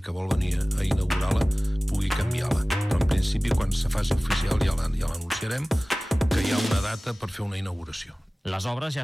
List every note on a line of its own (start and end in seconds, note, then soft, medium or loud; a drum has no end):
0.31 0.89 G#1 loud
0.31 kick loud
0.31 closed hi-hat medium
0.41 closed hi-hat medium
0.51 closed hi-hat medium
0.61 closed hi-hat medium
0.71 closed hi-hat medium
0.78 closed hi-hat medium
0.84 closed hi-hat soft
0.91 1.30 G#1 loud
0.91 kick loud
0.91 closed hi-hat medium
1.01 closed hi-hat medium
1.11 clap loud
1.11 closed hi-hat medium
1.21 closed hi-hat medium
1.31 1.41 B1 loud
1.31 kick loud
1.31 closed hi-hat medium
1.41 2.23 G#1 loud
1.41 kick loud
1.41 closed hi-hat soft
1.51 closed hi-hat medium
1.58 closed hi-hat medium
1.64 closed hi-hat soft
1.81 closed hi-hat soft
1.88 closed hi-hat medium
1.95 closed hi-hat medium
2.01 closed hi-hat medium
2.11 clap medium
2.11 closed hi-hat medium
2.21 2.50 B2 loud
2.21 closed hi-hat medium
2.31 closed hi-hat medium
2.38 closed hi-hat medium
2.44 closed hi-hat soft
2.51 2.73 G#1 loud
2.51 kick loud
2.51 open hi-hat medium
2.61 closed hi-hat medium
2.71 2.90 G#2 loud
2.71 clap loud
2.71 closed hi-hat medium
2.81 closed hi-hat medium
2.91 3.01 G#1 loud
2.91 kick loud
2.91 closed hi-hat medium
3.01 3.11 G#1 loud
3.01 kick loud
3.01 closed hi-hat soft
3.11 3.33 G#1 loud
3.11 kick medium
3.11 closed hi-hat medium
3.18 closed hi-hat medium
3.24 closed hi-hat soft
3.31 3.50 G1 loud
3.41 closed hi-hat soft
3.48 4.09 E1 loud
3.48 kick loud
3.48 closed hi-hat medium
3.54 closed hi-hat medium
3.61 closed hi-hat medium
3.71 closed hi-hat medium
3.81 closed hi-hat medium
3.91 closed hi-hat medium
3.98 closed hi-hat medium
4.05 closed hi-hat soft
4.11 4.50 E1 loud
4.11 kick loud
4.11 closed hi-hat medium
4.21 closed hi-hat medium
4.31 clap loud
4.31 closed hi-hat medium
4.41 closed hi-hat medium
4.51 4.60 E1 loud
4.51 kick loud
4.51 closed hi-hat medium
4.61 5.09 E1 loud
4.61 kick loud
4.61 closed hi-hat soft
4.71 closed hi-hat medium
4.78 closed hi-hat medium
4.84 closed hi-hat soft
5.01 closed hi-hat soft
5.08 closed hi-hat medium
5.14 closed hi-hat medium
5.21 closed hi-hat medium
5.31 clap medium
5.31 closed hi-hat medium
5.41 closed hi-hat medium
5.51 closed hi-hat medium
5.58 closed hi-hat medium
5.64 closed hi-hat soft
5.71 kick loud
5.71 open hi-hat medium
5.81 closed hi-hat medium
5.91 clap loud
5.91 closed hi-hat medium
6.01 closed hi-hat medium
6.11 kick loud
6.11 closed hi-hat medium
6.21 kick loud
6.21 closed hi-hat medium
6.31 kick loud
6.31 snare medium
6.31 closed hi-hat soft
6.38 snare medium
6.38 closed hi-hat medium
6.45 snare medium
6.45 closed hi-hat medium
6.51 snare medium
6.51 closed hi-hat medium
6.58 snare loud
6.58 closed hi-hat medium
6.61 snare loud
6.61 closed hi-hat medium
6.65 closed hi-hat medium
6.66 closed hi-hat medium
6.71 kick loud
6.71 closed hi-hat medium
6.71 crash medium
6.76 closed hi-hat medium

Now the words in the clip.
que vol venir a inaugurar-la pugui canviar-la. Però en principi, quan se faci oficial ja l'anunciarem, que hi ha una data per fer una inauguració. Les obres ja